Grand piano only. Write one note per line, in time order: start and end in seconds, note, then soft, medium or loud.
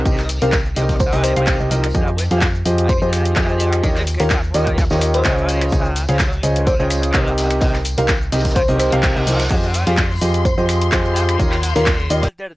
0.05 0.19 C3 medium
0.05 0.19 D#4 medium
0.05 0.19 G4 medium
0.05 0.19 A#4 medium
0.05 0.19 C5 medium
0.05 0.19 D#5 medium
0.42 0.53 C3 medium
0.42 0.53 D#4 medium
0.42 0.53 G4 medium
0.42 0.53 A#4 medium
0.42 0.53 C5 medium
0.42 0.53 F5 medium
0.76 0.97 C3 medium
0.76 0.97 D#4 medium
0.76 0.97 G4 medium
0.76 0.97 A#4 medium
0.76 0.97 C5 medium
0.76 0.96 D#5 medium
1.13 1.34 C3 medium
1.13 1.34 D#4 medium
1.13 1.34 G4 medium
1.13 1.34 A#4 medium
1.13 1.34 C5 medium
1.13 1.34 D#5 medium
1.36 1.57 C3 loud
1.36 1.57 D#4 medium
1.36 1.57 G4 medium
1.36 1.57 A#4 medium
1.36 1.57 C5 medium
1.36 1.57 F5 loud
1.60 1.69 C3 medium
1.60 1.69 D#4 medium
1.60 1.69 G4 medium
1.60 1.69 A#4 medium
1.60 1.69 C5 medium
1.60 1.69 D#5 loud
1.71 1.84 F3 medium
1.71 1.84 D#4 medium
1.71 1.84 G4 medium
1.71 1.84 A#4 medium
1.71 1.84 C5 medium
1.71 1.84 D#5 medium
1.95 2.08 F3 medium
1.95 2.08 F4 medium
1.95 2.08 G4 medium
1.95 2.08 G#4 medium
1.95 2.08 C5 medium
1.95 2.08 D#5 medium
2.31 2.42 F3 medium
2.31 2.42 F4 medium
2.31 2.42 G4 medium
2.31 2.42 G#4 medium
2.31 2.42 C5 medium
2.31 2.42 F5 medium
2.66 2.86 F3 medium
2.66 2.86 F4 medium
2.66 2.86 G4 medium
2.66 2.86 G#4 medium
2.66 2.86 C5 medium
2.66 2.86 D#5 medium
3.02 3.34 F3 medium
3.02 3.34 F4 medium
3.02 3.34 G4 medium
3.02 3.34 G#4 medium
3.02 3.34 C5 medium
3.02 3.34 D#5 medium
3.36 3.81 F3 loud
3.36 3.81 F4 medium
3.36 3.81 G4 medium
3.36 3.81 G#4 medium
3.36 3.81 C5 medium
3.36 3.81 D#5 loud
3.84 3.97 D#3 medium
3.84 3.97 F4 medium
3.84 3.97 G4 medium
3.84 3.97 A#4 medium
3.84 3.97 C#5 medium
3.84 3.97 D#5 loud
4.20 4.31 D#3 medium
4.20 4.31 F4 medium
4.20 4.31 G4 medium
4.20 4.31 A#4 medium
4.20 4.31 C#5 medium
4.20 4.31 F5 medium
4.54 4.74 D#3 medium
4.54 4.74 F4 medium
4.54 4.74 G4 medium
4.54 4.74 A#4 medium
4.54 4.74 C#5 medium
4.54 4.74 D#5 medium
4.91 5.23 D#3 medium
4.91 5.23 F4 medium
4.91 5.23 G4 medium
4.91 5.23 A#4 medium
4.91 5.23 C#5 medium
4.91 5.23 D#5 medium
5.25 5.70 C#3 loud
5.25 5.70 F4 medium
5.25 5.70 G#4 medium
5.25 5.70 C5 medium
5.25 5.70 C#5 medium
5.25 5.70 D#5 loud
5.72 5.86 C#3 medium
5.72 5.86 F4 medium
5.72 5.86 G#4 medium
5.72 5.86 C5 medium
5.72 5.86 C#5 medium
5.72 5.86 D#5 medium
6.09 6.20 C#3 medium
6.09 6.20 F4 medium
6.09 6.20 G#4 medium
6.09 6.20 C5 medium
6.09 6.20 C#5 medium
6.09 6.20 F5 medium
6.43 6.63 C#3 medium
6.43 6.63 F4 medium
6.43 6.63 G#4 medium
6.43 6.63 C5 medium
6.43 6.63 C#5 medium
6.43 6.63 D#5 medium
6.80 7.12 C#3 medium
6.80 7.12 F4 medium
6.80 7.12 G#4 medium
6.80 7.12 C5 medium
6.80 7.12 C#5 medium
6.80 7.12 D#5 loud
7.14 7.59 C3 loud
7.14 7.59 D#4 medium
7.14 7.59 G4 medium
7.14 7.59 A#4 medium
7.14 7.59 C5 medium
7.14 7.59 D#5 loud
7.62 7.75 C3 medium
7.62 7.75 D#4 medium
7.62 7.75 G4 medium
7.62 7.75 A#4 medium
7.62 7.75 C5 medium
7.62 7.75 D#5 medium
7.98 8.09 C3 medium
7.98 8.09 D#4 medium
7.98 8.09 G4 medium
7.98 8.09 A#4 medium
7.98 8.09 C5 medium
7.98 8.09 F5 medium
8.32 8.52 C3 medium
8.32 8.52 D#4 medium
8.32 8.52 G4 medium
8.32 8.52 A#4 medium
8.32 8.52 C5 medium
8.32 8.52 D#5 medium
8.69 8.90 C3 medium
8.69 8.90 D#4 medium
8.69 8.90 G4 medium
8.69 8.90 A#4 medium
8.69 8.90 C5 medium
8.69 8.90 D#5 medium
8.92 9.13 C3 loud
8.92 9.13 D#4 medium
8.92 9.13 G4 medium
8.92 9.13 A#4 medium
8.92 9.13 C5 medium
8.92 9.13 F5 loud
9.16 9.25 C3 medium
9.16 9.25 D#4 medium
9.16 9.25 G4 medium
9.16 9.25 A#4 medium
9.16 9.25 C5 medium
9.16 9.25 D#5 medium
9.27 9.40 F3 medium
9.27 9.40 D#4 medium
9.27 9.40 G4 medium
9.27 9.40 A#4 medium
9.27 9.40 C5 medium
9.27 9.40 D#5 medium
9.51 9.64 F3 medium
9.51 9.64 F4 medium
9.51 9.64 G4 medium
9.51 9.64 G#4 medium
9.51 9.64 C5 medium
9.51 9.64 D#5 medium
9.87 9.98 F3 medium
9.87 9.98 F4 medium
9.87 9.98 G4 medium
9.87 9.98 G#4 medium
9.87 9.98 C5 medium
9.87 9.98 F5 medium
10.21 10.41 F3 medium
10.21 10.41 F4 medium
10.21 10.41 G4 medium
10.21 10.41 G#4 medium
10.21 10.41 C5 medium
10.21 10.41 D#5 medium
10.58 10.90 F3 medium
10.58 10.90 F4 medium
10.58 10.90 G4 medium
10.58 10.90 G#4 medium
10.58 10.90 C5 medium
10.58 10.90 D#5 loud
10.92 11.37 F3 loud
10.92 11.37 F4 medium
10.92 11.37 G4 medium
10.92 11.37 G#4 medium
10.92 11.37 C5 medium
10.92 11.37 D#5 loud
11.39 11.53 D#3 medium
11.39 11.53 F4 medium
11.39 11.53 G4 medium
11.39 11.53 A#4 medium
11.39 11.53 C#5 medium
11.39 11.53 D#5 loud
11.76 11.87 D#3 medium
11.76 11.87 F4 medium
11.76 11.87 G4 medium
11.76 11.87 A#4 medium
11.76 11.87 C#5 medium
11.76 11.87 F5 medium
12.10 12.29 D#3 medium
12.10 12.29 F4 medium
12.10 12.29 G4 medium
12.10 12.29 A#4 medium
12.10 12.29 C#5 medium
12.10 12.29 D#5 medium